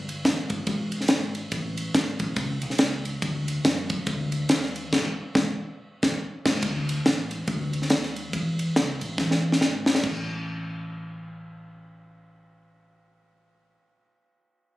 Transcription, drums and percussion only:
0.09 ride
0.25 kick, snare, ride
0.50 kick, ride
0.67 kick, ride
0.92 ride
1.01 snare
1.08 snare, ride
1.35 ride
1.52 kick, ride
1.77 ride
1.95 kick, snare, ride
2.19 kick, ride
2.36 kick, ride
2.62 ride
2.70 snare
2.78 snare, ride
3.05 ride
3.22 kick, ride
3.48 ride
3.65 kick, snare, ride
3.90 kick, ride
4.07 kick, ride
4.32 ride
4.49 snare, ride
4.62 snare
4.76 ride
4.93 kick, snare, crash
5.35 kick, snare
6.03 kick, snare
6.46 kick, snare, crash
6.62 kick, ride
6.89 ride
7.06 snare, ride
7.31 ride
7.47 kick, ride
7.73 ride
7.82 snare
7.90 snare, ride
8.03 snare
8.16 ride
8.33 kick, ride
8.59 ride
8.76 snare, ride
9.01 ride
9.18 kick, snare
9.31 snare
9.52 snare
9.61 snare
9.86 snare
9.95 snare
10.04 kick, crash

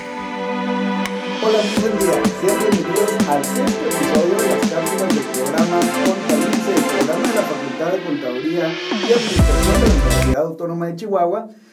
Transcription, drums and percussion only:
1.06 finger snap
1.77 kick, snare, closed hi-hat
2.01 open hi-hat
2.13 closed hi-hat
2.25 kick, snare, closed hi-hat
2.48 open hi-hat
2.60 closed hi-hat
2.72 kick, snare, closed hi-hat
2.96 open hi-hat
3.08 closed hi-hat
3.20 kick, snare, closed hi-hat
3.32 closed hi-hat
3.44 open hi-hat
3.55 closed hi-hat
3.67 kick, snare, closed hi-hat
3.91 open hi-hat
4.03 closed hi-hat
4.15 kick, snare, closed hi-hat
4.39 open hi-hat
4.51 closed hi-hat
4.63 kick, snare, closed hi-hat
4.86 open hi-hat
4.98 closed hi-hat
5.10 kick, snare, closed hi-hat
5.22 closed hi-hat
5.34 open hi-hat
5.46 closed hi-hat
5.58 kick, snare, closed hi-hat
5.82 snare, open hi-hat
5.94 closed hi-hat
6.05 kick, snare, closed hi-hat
6.29 snare, open hi-hat
6.41 closed hi-hat
6.53 kick, snare, closed hi-hat
6.77 snare, open hi-hat
6.89 closed hi-hat
7.01 kick, snare, closed hi-hat
7.13 closed hi-hat
7.25 snare, open hi-hat
7.37 closed hi-hat
8.91 high tom
9.03 high tom
9.15 mid tom
9.27 mid tom
9.39 kick, closed hi-hat, crash, tambourine
9.51 closed hi-hat, tambourine
9.63 open hi-hat, tambourine
9.75 closed hi-hat, tambourine
9.86 kick, snare, closed hi-hat, tambourine
9.98 closed hi-hat
10.10 open hi-hat, tambourine
10.22 finger snap, closed hi-hat, tambourine

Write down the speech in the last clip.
Hola, muy buen día. Sean bienvenidos al sexto episodio de las cápsulas del programa Contalince, el programa de la Facultad de Contaduría y Administración de la Universidad Autónoma de Chihuahua,